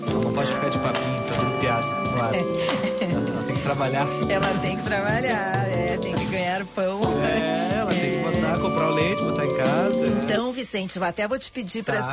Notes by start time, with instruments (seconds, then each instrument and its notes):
Already playing: fm electric piano F4
0.02 alto saxophone D5
0.06 analog synth bass A1, analog synth pad C3 G3 A3 E4, fm electric piano A3 C4 E4 G4, alto saxophone C5, kick, closed hi-hat
0.22 closed hi-hat
0.37 closed hi-hat
0.51 alto saxophone D5, closed hi-hat
0.73 analog synth bass E1, fm electric piano B3 C4 E4 G4, kick, closed hi-hat
0.96 celesta E5, clap, closed hi-hat
1.18 closed hi-hat
1.37 analog synth bass G1, fm electric piano A3 C4 E4 F#4, alto saxophone D5, kick, closed hi-hat
1.47 fm electric piano G4
1.61 analog synth bass G1, kick, closed hi-hat
1.82 closed hi-hat
2.05 kick, closed hi-hat
2.25 analog synth bass A1, alto saxophone C5, closed hi-hat
2.40 closed hi-hat
2.49 analog synth bass A1
2.54 closed hi-hat
2.69 clap, closed hi-hat
2.83 closed hi-hat
2.98 closed hi-hat
3.11 analog synth bass B1, analog synth pad D3 B3 F#4, fm electric piano A3 C#4 D4 F#4, alto saxophone B4, kick, closed hi-hat
3.27 closed hi-hat
3.41 closed hi-hat
3.50 alto saxophone D5
3.56 alto saxophone C#5, kick, closed hi-hat
3.70 closed hi-hat
3.85 closed hi-hat
3.99 alto saxophone D5, closed hi-hat
4.21 analog synth bass D2, fm electric piano A3 B3 D4 F#4, kick, closed hi-hat
4.43 celesta F#5, clap, closed hi-hat
4.66 closed hi-hat
4.86 analog synth bass B1, kick, closed hi-hat
5.09 analog synth bass B1, kick, closed hi-hat
5.30 fm electric piano C#5 E5, closed hi-hat
5.54 analog synth bass B2, fm electric piano B4 D5, cross-stick, closed hi-hat
5.74 analog synth bass D2, fm electric piano A4 C#5, closed hi-hat
5.88 closed hi-hat
5.97 analog synth bass B1, fm electric piano B4
6.02 closed hi-hat
6.17 celesta A5, kick, snare
7.02 analog synth bass D2, analog synth pad C#3 A3 F#4, fm electric piano A3 C#4 E4 F#4, kick, closed hi-hat
7.27 closed hi-hat
7.47 celesta F#5, closed hi-hat
7.71 analog synth bass C#2, kick, closed hi-hat
7.91 snare, closed hi-hat
8.14 analog synth bass D2, closed hi-hat
8.33 analog synth bass D2, fm electric piano C#3 A3 E4 A4, alto saxophone D5, kick, closed hi-hat
8.57 kick, closed hi-hat
8.77 celesta B5, closed hi-hat
9.01 analog synth bass A1, kick, closed hi-hat
9.20 analog synth bass A1, fm electric piano A3 C#4 E4 F#4, closed hi-hat
9.36 closed hi-hat
9.45 alto saxophone C5
9.50 closed hi-hat
9.63 analog synth bass G#1, analog synth pad D#3 G#3 C4 G4, fm electric piano A#3 C4 D#4 F4, snare, closed hi-hat
9.73 fm electric piano G4
9.79 closed hi-hat
9.93 closed hi-hat
10.08 analog synth bass F#1, alto saxophone G#4, kick, closed hi-hat
10.22 closed hi-hat
10.32 alto saxophone G4
10.37 closed hi-hat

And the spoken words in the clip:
Ela não pode ficar de papinho fazendo piada no ar. Ela tem que trabalhar. Ela tem que trabalhar, é, tem que ganhar pão. É, ela tem que botar, comprar o leite, botar em casa. é. Então, Vicente, eu até vou te pedir pra Tá.